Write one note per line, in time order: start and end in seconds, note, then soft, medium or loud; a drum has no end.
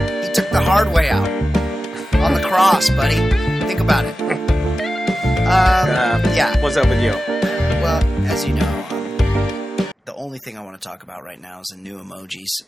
0.00 0.39 A#3 medium
0.00 0.40 D4 medium
0.00 0.40 G4 medium
0.00 0.40 A#4 loud
0.00 0.92 D5 loud
0.07 muted clean electric guitar stroke soft
0.07 ride medium
0.36 muted clean electric guitar stroke soft
0.36 snare loud
0.36 ride medium
0.51 0.64 E1 medium
0.51 0.98 A#3 medium
0.51 0.98 D4 medium
0.51 0.99 G4 medium
0.51 0.99 A#4 loud
0.51 muted clean electric guitar stroke medium
0.66 0.90 D2 medium
0.66 0.82 G3 medium
0.66 0.81 A#3 medium
0.66 0.80 D4 medium
0.66 ride medium
0.82 muted clean electric guitar stroke soft
0.96 kick medium
0.96 ride medium
1.10 1.23 G2 medium
1.10 1.45 A#3 medium
1.10 1.46 D4 medium
1.10 1.46 G4 medium
1.10 1.46 A#4 loud
1.10 muted clean electric guitar stroke soft
1.24 1.40 G3 medium
1.24 1.41 A#3 medium
1.24 1.40 D4 medium
1.24 muted fingered electric bass stroke soft
1.24 ride medium
1.41 1.65 D2 medium
1.41 muted clean electric guitar stroke soft
1.54 1.73 G3 medium
1.54 2.02 A#3 medium
1.54 1.74 A#3 medium
1.54 2.02 D4 medium
1.54 1.74 D4 loud
1.54 2.02 G4 medium
1.54 2.03 A#4 medium
1.54 2.10 A#5 medium
1.54 snare loud
1.54 ride medium
1.84 muted clean electric guitar stroke soft
1.84 ride medium
2.00 muted clean electric guitar stroke soft
2.12 2.37 D2 loud
2.12 2.29 F3 medium
2.12 2.48 A3 medium
2.12 2.30 A3 medium
2.12 2.49 D4 medium
2.12 2.28 D4 medium
2.12 2.49 F4 medium
2.12 2.49 A4 medium
2.12 2.71 D5 loud
2.12 kick loud
2.12 ride medium
2.30 2.43 D4 medium
2.43 muted clean electric guitar stroke soft
2.43 ride medium
2.57 3.04 A3 medium
2.57 3.04 D4 medium
2.57 3.05 F4 medium
2.57 3.05 C5 medium
2.72 3.02 C5 medium
2.72 muted clean electric guitar stroke soft
2.72 snare loud
2.72 ride medium
2.88 2.99 C2 medium
2.88 muted clean electric guitar stroke soft
3.02 3.26 A1 medium
3.02 3.18 F3 medium
3.02 3.18 A3 medium
3.02 3.17 D4 medium
3.02 3.17 A4 medium
3.02 ride medium
3.16 3.52 A3 medium
3.16 3.52 D4 medium
3.16 3.52 F4 medium
3.16 3.53 A4 medium
3.16 3.31 A4 medium
3.16 muted clean electric guitar stroke soft
3.31 3.61 A4 loud
3.31 kick medium
3.31 ride medium
3.47 3.58 D3 medium
3.47 muted clean electric guitar stroke soft
3.60 3.76 F3 medium
3.60 4.08 A3 medium
3.60 3.77 A3 medium
3.60 4.08 D4 medium
3.60 3.75 D4 medium
3.60 4.09 F4 medium
3.60 4.09 A4 medium
3.60 muted fingered electric bass stroke soft
3.60 ride medium
3.76 4.01 A1 medium
3.76 muted clean electric guitar stroke soft
3.90 4.08 F3 medium
3.90 4.09 A3 medium
3.90 4.09 D4 medium
3.90 snare loud
3.90 ride medium
4.19 4.55 A3 medium
4.19 4.55 D4 medium
4.19 4.55 F4 medium
4.19 4.56 A4 medium
4.19 muted clean electric guitar stroke soft
4.19 ride medium
4.36 muted clean electric guitar stroke soft
4.48 4.73 D2 loud
4.48 4.65 F3 medium
4.48 4.65 A3 medium
4.48 4.63 D4 loud
4.48 kick loud
4.48 ride medium
4.64 5.10 A3 medium
4.64 4.78 A3 soft
4.64 5.11 D4 medium
4.64 4.78 D4 medium
4.64 5.11 F4 medium
4.64 5.11 A4 medium
4.78 5.65 F5 loud
4.78 muted clean electric guitar stroke soft
4.78 ride medium
5.07 muted clean electric guitar stroke soft
5.07 snare loud
5.07 ride medium
5.23 5.35 C2 medium
5.23 5.69 A3 medium
5.23 5.69 D4 medium
5.23 5.70 F4 medium
5.23 5.70 A4 medium
5.23 muted clean electric guitar stroke soft
5.37 5.61 A1 medium
5.37 5.53 F3 medium
5.37 5.52 A3 medium
5.37 5.51 D4 medium
5.37 ride medium
5.52 muted clean electric guitar stroke soft
5.66 5.96 D5 medium
5.66 kick medium
5.66 ride medium
5.82 5.94 D3 medium
5.82 6.17 A3 medium
5.82 6.17 D4 medium
5.82 6.18 F4 medium
5.82 6.18 A4 medium
5.82 muted clean electric guitar stroke soft
5.94 6.11 F3 medium
5.94 6.10 A3 medium
5.94 6.09 D4 medium
5.94 6.25 C5 medium
5.94 muted fingered electric bass stroke soft
5.94 ride medium
6.11 6.36 A1 medium
6.11 muted clean electric guitar stroke soft
6.24 6.43 F3 medium
6.24 6.43 A3 medium
6.24 6.72 A3 medium
6.24 6.44 D4 medium
6.24 6.73 D4 medium
6.24 6.73 F4 medium
6.24 6.74 C5 medium
6.24 7.99 D5 loud
6.24 snare loud
6.24 ride medium
6.54 muted clean electric guitar stroke soft
6.54 kick medium
6.54 ride medium
6.69 muted clean electric guitar stroke soft
6.82 7.08 G1 loud
6.82 6.99 G3 medium
6.82 7.18 A#3 medium
6.82 7.00 A#3 medium
6.82 7.19 D4 medium
6.82 6.97 D4 medium
6.82 7.13 G4 medium
6.82 7.19 G4 medium
6.82 7.13 A#4 medium
6.82 7.20 A#4 medium
6.82 7.13 D5 medium
6.82 kick loud
6.82 ride medium
6.99 7.12 A#3 medium
6.99 7.13 D4 medium
7.13 muted clean electric guitar stroke soft
7.13 ride medium
7.28 7.75 A#3 medium
7.28 7.75 D4 medium
7.28 7.75 G4 medium
7.28 7.76 A#4 medium
7.42 8.02 G4 medium
7.42 8.02 A#4 medium
7.42 8.02 F5 loud
7.42 muted clean electric guitar stroke soft
7.42 snare loud
7.42 ride medium
7.57 7.70 E1 medium
7.57 muted clean electric guitar stroke soft
7.70 7.97 D2 medium
7.70 7.87 G3 medium
7.70 7.86 A#3 medium
7.70 7.85 D4 medium
7.70 ride medium
7.87 8.23 A#3 medium
7.87 8.23 D4 medium
7.87 8.23 G4 medium
7.87 8.24 A#4 medium
7.87 muted clean electric guitar stroke soft
8.01 kick medium
8.01 ride medium
8.17 8.29 G2 medium
8.17 muted clean electric guitar stroke soft
8.30 8.46 G3 medium
8.30 8.79 A#3 medium
8.30 8.46 A#3 medium
8.30 8.79 D4 medium
8.30 8.45 D4 medium
8.30 8.79 G4 medium
8.30 8.80 A#4 medium
8.30 muted fingered electric bass stroke soft
8.30 ride medium
8.46 8.71 D2 medium
8.46 muted clean electric guitar stroke soft
8.60 8.79 G3 medium
8.60 8.79 A#3 medium
8.60 8.80 D4 loud
8.60 snare loud
8.60 ride medium
8.90 9.26 A#3 medium
8.90 9.26 D4 medium
8.90 9.26 G4 medium
8.90 9.27 A#4 medium
8.90 muted clean electric guitar stroke soft
8.90 ride medium
9.05 muted clean electric guitar stroke soft
9.19 9.43 G1 loud
9.19 9.35 G3 medium
9.19 9.36 A#3 medium
9.19 9.34 D4 loud
9.19 9.49 G4 medium
9.19 9.49 A#4 medium
9.19 9.50 D5 loud
9.19 kick loud
9.19 ride medium
9.35 9.81 A#3 medium
9.35 9.49 A#3 soft
9.35 9.49 D4 medium
9.35 9.81 D4 medium
9.35 9.82 G4 medium
9.35 9.82 A#4 loud
9.49 muted clean electric guitar stroke soft
9.49 ride medium
9.78 9.92 G4 medium
9.78 9.92 A#4 medium
9.78 9.92 D5 loud
9.78 muted clean electric guitar stroke soft
9.78 snare loud
9.78 ride medium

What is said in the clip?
He took the hard way out on the cross, buddy. Think about it. Uh, Yeah. What's up with you? Well, as you know, um, the only thing I want to talk about right now is the new emojis.